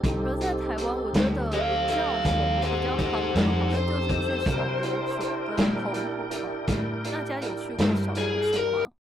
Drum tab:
HH |xxxxxxxxxxxx|xxxxxxxxxxxx|
SD |---o--o--o--|---o--o--o--|
BD |o-----o-o--o|o-----o-----|